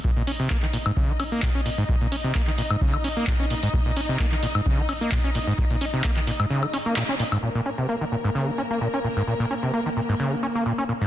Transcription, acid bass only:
X:1
M:4/4
L:1/16
Q:"Swing 16ths" 1/4=130
K:Bbm
V:1 name="Acid bass" clef=bass
B,, B,, D C, B, E, B,, A,, D, E, D B, B,, D B,, A,, | B,, B,, D C, B, E, B,, A,, D, E, D B, B,, D B,, A,, | B,, B,, D C, B, E, B,, A,, D, E, D B, B,, D B,, A,, | B,, B,, D C, B, E, B,, A,, D, E, D B, B,, D B,, A,, |
B,, B,, D C, B, E, B,, A,, D, E, D B, B,, D B,, A,, | B,, B,, D C, B, E, B,, A,, D, E, D B, B,, D B,, A,, |]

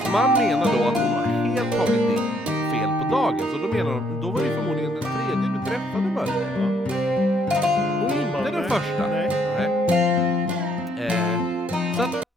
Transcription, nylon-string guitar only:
X:1
M:4/4
L:1/8
Q:1/4=98
K:Eb
V:1 name="Nylon-string guitar" clef=bass
B,,2 [E,A,B,]2 B,,2 [A,B,d]2 | E,2 [EFG]2 B,,2 [E,FG]2 | [K:Cm] C, G, C, G, C, G, C, G, | D, A, D, A, D, A, D, A, |
F, C F, C F, C F, C |]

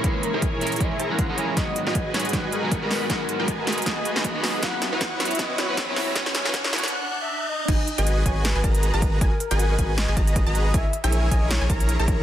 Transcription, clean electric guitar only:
X:1
M:4/4
L:1/16
Q:"Swing 16ths" 1/4=157
K:G#m
V:1 name="Clean electric guitar"
[E,G,A,CG]3 [E,G,A,CG] z2 [E,G,A,CA] z [E,G,A,CG] z2 [E,G,A,CG]2 [E,G,A,CG]3 | [D,F,G,B,F]3 [D,F,G,B,F] z2 [D,F,G,B,G] z [D,F,G,B,F] z2 [D,F,G,B,F]2 [D,F,G,B,F]3 | [D,F,G,B,F]3 [D,F,G,B,F] z2 [D,F,G,B,G] z [D,F,G,B,F] z2 [D,F,G,B,F]2 [D,F,G,B,F]3 | [F,B,CEB]3 [F,B,CEB] z2 [F,B,CEc] z [F,B,CEB] z2 [F,B,CEB]2 [F,B,CEB]3 |
[F,B,CEB]3 [F,B,CEB] z2 [F,B,CEc] z8 z | z16 | z16 | z16 |]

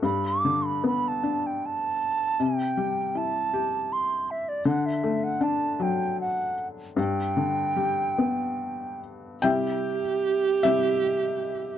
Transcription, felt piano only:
X:1
M:3/4
L:1/8
Q:1/4=76
K:G
V:1 name="Felt piano"
z6 | z6 | z6 | z6 |
[eg]3 [Ge]3 |]
V:2 name="Felt piano" clef=bass
G,, D, B, D3 | C, G, E G3 | D, A, D F,3 | G,, D, G, B,3 |
[C,G,E] z2 [C,G,E] z2 |]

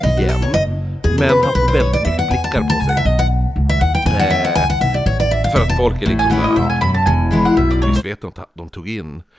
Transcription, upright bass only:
X:1
M:4/4
L:1/8
Q:"Swing" 1/4=239
K:A
V:1 name="Upright bass" clef=bass
B,,,4 F,,,4 | E,,4 B,,,4 | E,,2 E,,2 D,,2 C,,2 | B,,,4 C,,2 ^D,,2 |
E,,4 C,,2 B,,,2 | A,,,4 E,,,4 | A,,,4 E,,,4 | E,,,4 B,,,4 |]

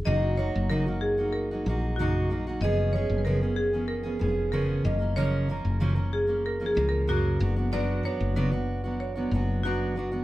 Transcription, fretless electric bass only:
X:1
M:4/4
L:1/16
Q:1/4=94
K:D#m
V:1 name="Fretless electric bass" clef=bass
F,,,3 F,,,6- F,,, A,,,6 | F,,,3 F,,,6- F,,, E,,,4 F,,,2- | F,,,3 F,,,6- F,,, C,,4 F,,,2- | F,,,2 z F,,,6- F,,, F,,,6 |]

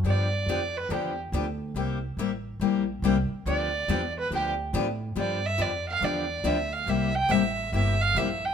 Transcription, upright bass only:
X:1
M:4/4
L:1/8
Q:"Swing" 1/4=141
K:Gmix
V:1 name="Upright bass" clef=bass
G,,2 F,,2 E,,2 D,,2 | C,,2 A,,,2 _B,,,2 C,, z | D,,2 E,,2 D,,2 A,,2 | G,,2 F,,2 E,,2 D,,2 |
C,,2 A,,,2 G,,,2 _B,,,2 |]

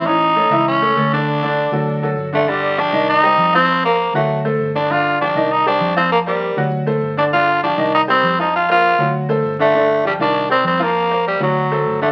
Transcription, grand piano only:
X:1
M:4/4
L:1/8
Q:1/4=198
K:Gm
V:1 name="Grand piano"
[=E,^C^c]2 [A,Ac] [E,=E=e]2 [A,Ac] [A,Ac] [D,Dd]- | [D,Dd] [D,Dd]2 [^F,^FA]2 [F,FA]2 [D,Dd] | [D,Dd]2 [F,FG] [E,Ee]2 [G,Gc]2 [F,Ff]- | [F,Ff] [B,Bc]2 [^F,^F^f]2 [A,Ac]2 [D,Dd] |
[D,Dd]2 [F,FG] [E,Ee]2 [G,Gc]2 [F,Ff]- | [F,Ff] [B,Bc]2 [^F,^F^f]2 [A,Ac]2 [D,Dd] | [D,Dd]2 [F,FG] [E,Ee]2 [G,Gc]2 [F,Ff]- | [F,Ff] [B,Bc]2 [^F,^F^f]2 [A,Ac]2 [D,Dd] |
[D,Dd]2 [F,FG] [E,Fd]2 [G,Gc]2 [F,Ff]- | [F,Ff] [B,Bc]2 [^F,^F^f]2 [A,Ac]2 [D,Dd] |]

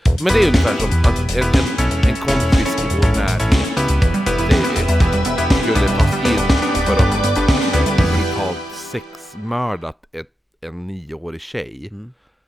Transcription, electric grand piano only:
X:1
M:4/4
L:1/16
Q:1/4=121
K:Edor
V:1 name="Electric grand piano"
z2 [B,EGB]3 [B,EGB]3 [B,EGB] z2 [B,EGB]3 [CEAc]2- | [CEAc]2 [CEAc]3 [CEAc]3 [CEAc] z2 [CEAc]3 [B,EGB]2- | [B,EGB]2 [B,EGB]3 [B,EGB]3 [B,EGB] z2 [B,EGB]3 [B,DGB]2- | [B,DGB]2 [B,DGB]3 [B,DGB]3 [B,DGB] z2 [B,DGB]3 [B,EGB]2 |
[B,EGB]2 z12 z2 |]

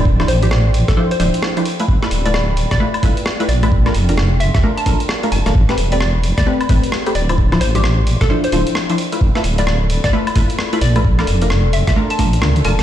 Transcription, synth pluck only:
X:1
M:4/4
L:1/16
Q:"Swing 16ths" 1/4=131
K:Gmix
V:1 name="Synth pluck"
d2 c G2 z2 A A c4 z3 | z3 d d z2 d2 z4 z d2 | z6 e e z a2 z3 a2 | z3 d d z2 d2 z4 z d2- |
d2 c G2 z2 A A c4 z3 | z3 d d z2 d2 z4 z d2 | z6 e e z a2 z3 a2 |]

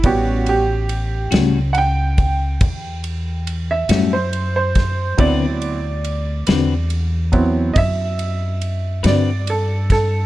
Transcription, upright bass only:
X:1
M:12/8
L:1/8
Q:3/8=47
K:D
V:1 name="Upright bass" clef=bass
A,,,3 C,,3 E,,3 F,,3 | D,,3 E,,3 F,,3 G,,3 |]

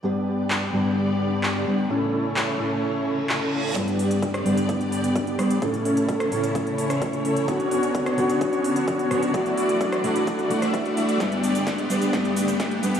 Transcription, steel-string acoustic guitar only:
X:1
M:4/4
L:1/8
Q:1/4=129
K:Glyd
V:1 name="Steel-string acoustic guitar"
[G,,G,B,DB]3 [G,,G,B,DB]4 [G,B,DB] | [A,,E,A,CA]3 [A,,E,A,CA]4- [A,,E,A,CA] | [G,,G,B,DB]3 [G,,G,B,DB]4 [G,B,DB] | [A,,E,A,CA]3 [A,,E,A,CA]4- [A,,E,A,CA] |
[D,B,CF]3 [D,B,Fc]4 [D,B,CF] | [E,A,DF]3 [E,A,DF]2 [E,A,DF]3 | [G,,G,B,DB]3 [G,,G,B,DB] [G,,G,B,DB]3 [G,,G,B,DB] |]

